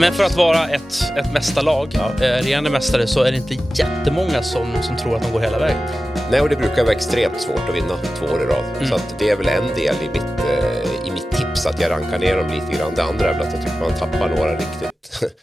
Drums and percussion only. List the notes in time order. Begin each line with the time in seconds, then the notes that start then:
0.06 closed hi-hat, tambourine
0.19 snare
0.29 kick, closed hi-hat, tambourine
0.53 snare, closed hi-hat, tambourine
0.77 closed hi-hat, tambourine
1.00 kick, closed hi-hat, tambourine
1.24 kick, closed hi-hat, tambourine
1.47 snare, closed hi-hat, tambourine
1.70 closed hi-hat, tambourine
1.94 kick, closed hi-hat, tambourine
2.06 snare
2.17 kick, closed hi-hat, tambourine
2.41 snare, closed hi-hat, tambourine
2.65 closed hi-hat, tambourine
2.89 kick, closed hi-hat
3.12 kick, closed hi-hat, tambourine
3.35 high tom, tambourine
3.58 mid tom, tambourine
3.71 floor tom
3.81 kick, crash
3.94 snare
4.04 kick, closed hi-hat
4.17 closed hi-hat
4.29 snare
4.53 closed hi-hat
4.65 closed hi-hat
4.75 kick, closed hi-hat
4.98 closed hi-hat
5.10 closed hi-hat
5.22 snare
5.34 closed hi-hat
5.46 closed hi-hat
5.58 closed hi-hat
5.69 kick, closed hi-hat
5.92 closed hi-hat
6.05 closed hi-hat
6.16 snare
6.27 closed hi-hat
6.39 kick, closed hi-hat
6.51 closed hi-hat
6.63 kick, closed hi-hat
6.86 kick, closed hi-hat
6.99 closed hi-hat
7.10 snare
7.34 closed hi-hat
7.47 closed hi-hat
7.57 kick, closed hi-hat
7.69 snare
7.80 kick, closed hi-hat
7.93 closed hi-hat
8.04 snare
8.27 closed hi-hat
8.39 closed hi-hat
8.51 kick, closed hi-hat
8.74 closed hi-hat
8.86 closed hi-hat
8.97 snare
9.21 closed hi-hat
9.33 closed hi-hat
9.44 kick, closed hi-hat
9.67 closed hi-hat
9.80 closed hi-hat
9.91 snare
10.14 kick, closed hi-hat
10.27 closed hi-hat
10.38 kick, closed hi-hat
10.61 kick, closed hi-hat
10.73 closed hi-hat
10.85 snare
10.96 closed hi-hat
11.09 closed hi-hat
11.21 closed hi-hat
11.31 kick, closed hi-hat, tambourine
11.55 kick, closed hi-hat, tambourine
11.67 closed hi-hat
11.78 snare, tambourine
12.02 closed hi-hat, tambourine
12.15 closed hi-hat
12.26 kick, closed hi-hat, tambourine
12.49 closed hi-hat, tambourine
12.61 closed hi-hat
12.73 snare, tambourine
12.96 closed hi-hat, tambourine
13.08 closed hi-hat
13.19 kick, closed hi-hat, tambourine
13.31 snare
13.42 closed hi-hat, tambourine
13.55 closed hi-hat
13.66 snare, tambourine
13.89 kick, closed hi-hat, tambourine
14.02 closed hi-hat
14.12 kick, closed hi-hat, tambourine
14.36 kick, closed hi-hat, tambourine
14.48 closed hi-hat
14.59 snare, tambourine
14.71 closed hi-hat
14.82 closed hi-hat, tambourine